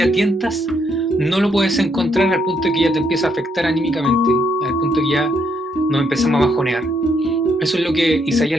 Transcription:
<<
  \new Staff \with { instrumentName = "Glockenspiel" } { \time 5/4 \key dis \phrygian \tempo 4 = 141 r1 r4 | ais''1 r8 cis'''8~ | cis'''2.~ cis'''8 r4. | r1 r4 | }
  \new Staff \with { instrumentName = "Felt piano" } { \time 5/4 \key dis \phrygian fis'4 e'8 dis'8 e'8 fis'4 e'8 cis'8 ais8 | fis'4 e'8 dis'8 e'8 fis'4 dis'8 cis'8 ais8 | fis'4 e'8 dis'8 e'8 fis'4 dis'8 cis'8 ais8 | fis'4 e'8 dis'8 e'8 fis'4 dis'8 cis'8 ais8 | }
>>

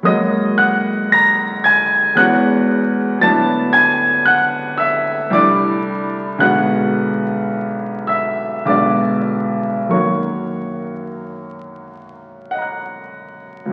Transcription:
<<
  \new Staff \with { instrumentName = "Grand piano" } { \time 3/4 \key fis \mixolydian \tempo 4 = 55 << { dis'''8 fis'''8 ais'''8 gis'''8 fis'''4 | a'''8 gis'''8 fis'''8 e'''8 d'''4 | fis'''4. e'''8 d'''4 | cis'''2 <dis'' fis'' ais'' fis'''>4 | } \\ { dis''8 fis''8 ais''8 gis''8 fis''4 | a''8 gis''8 fis''8 e''8 d''4 | fis''4. e''8 d''4 | cis''2~ cis''8 r8 | } >> }
  \new Staff \with { instrumentName = "Grand piano" } { \time 3/4 \key fis \mixolydian <fis, gis ais cis' fis'>2 <e, gis b cis' fis'>4 | <d, fis b d' e'>2 <c, g a d' e'>4 | <b,, d gis b fis'>2 <b,, d gis b fis'>4 | <fis, dis fis ais fis'>2. | }
>>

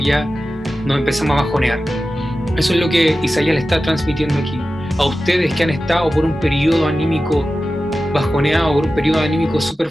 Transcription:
<<
  \new Staff \with { instrumentName = "Soft synth lead" } { \time 4/4 \key fis \minor \tempo 4 = 99 r4. gis'8 a'4 b'4 | fis'2. r4 | r2. fis'4 | gis'2.~ gis'8 r8 | }
  \new Staff \with { instrumentName = "Clean electric guitar" } { \time 4/4 \key fis \minor a8 e'4 e'8 a'8 e'8 a'8 b8 | fis8 fis'8 a'8 fis'8 a'8 fis'8 a'8 cis'8 | fis8 cis'8 gis'8 cis'8 gis'8 cis'8 gis'8 a8 | fis8 cis'8 gis'8 cis'8 gis'8 cis'8 gis'8 a8 | }
  \new Staff \with { instrumentName = "Ambient pad" } { \time 4/4 \key fis \minor << { <b, e e'>1 | <cis fis fis'>1 | <a fis' gis''>1~ | <a fis' gis''>1 | } \\ { a1 | a1 | cis''1 | b'1 | } >> }
  \new Staff \with { instrumentName = "Fingered electric bass" } { \clef bass \time 4/4 \key fis \minor a,,4 a,,8 b,,8 a,,8 b,,8 a,,8 a,,8 | fis,,4 fis,,8 gis,,8 fis,,8 gis,,8 fis,,8 fis,,8 | fis,,4 fis,,8 gis,,8 fis,,8 gis,,8 fis,,8 fis,,8 | fis,,4 fis,,8 gis,,8 fis,,8 gis,,8 fis,,8 fis,,8 | }
  \new DrumStaff \with { instrumentName = "Drums" } \drummode { \time 4/4 <hh bd>4 <hh sn>4 <hh bd>8 bd8 <hh sn>4 | <hh bd>4 <hh sn>4 <hh bd>8 bd8 <hh sn>4 | <cymc hh bd>4 <hh sn>4 <hh bd>8 bd8 <hh sn>4 | <hh bd>4 <hh sn>8 bd8 <hh bd>8 bd8 <hh sn>4 | }
>>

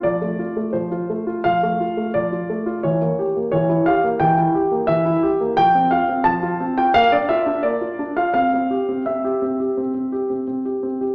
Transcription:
\new Staff \with { instrumentName = "Grand piano" } { \time 4/4 \key f \major \tempo 4 = 86 << { d''4 c''4 f''4 d''4 | cis''4 cis''8 f''8 g''4 e''4 | g''8 f''8 a''8. g''16 f''16 d''16 e''8 d''8. f''16 | f''4 e''2 r4 | } \\ { f16 a16 f'16 a16 f16 f'16 a16 f'16 f16 a16 f'16 a16 f16 f'16 a16 f'16 | e16 bes16 g'16 bes16 e16 e'16 g'16 bes16 e16 e'16 g'16 bes16 e16 e'16 g'16 bes16 | f16 c'16 f'16 c'16 f16 f'16 c'16 f'16 bes16 d'16 f'16 d'16 bes16 f'16 d'16 f'16 | c'16 c'16 g'16 c'16 c'16 g'16 c'16 g'16 c'16 c'16 g'16 c'16 c'16 g'16 c'16 g'16 | } >> }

